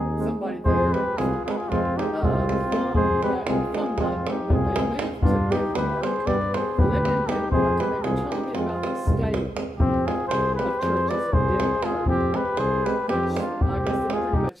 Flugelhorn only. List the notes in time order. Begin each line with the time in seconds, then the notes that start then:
Already playing: D#4
0.66 G#4
0.93 G4
1.18 F4
1.45 F4
1.51 G4
1.58 F4
1.69 C4
1.97 D#4
2.23 C4
2.94 G#4
3.23 G4
3.46 F4
3.75 F4
4.00 C4
4.29 D#4
4.53 F4
5.23 D4
5.52 D#4
5.76 G4
6.05 G#4
6.28 B4
6.57 G#4
6.80 G4
7.29 D#4
7.53 G#4
7.83 G4
8.05 F4
8.32 D#4
8.56 C4
9.81 C4
10.07 F4
10.31 G#4
10.59 G4
10.82 G#4
11.12 B4
11.33 G#4
11.83 F4
12.07 C4
12.34 G4
12.59 G#4
12.86 G4
13.10 C4
13.31 D#4
13.38 D4
13.62 C4
14.13 F4
14.34 D#4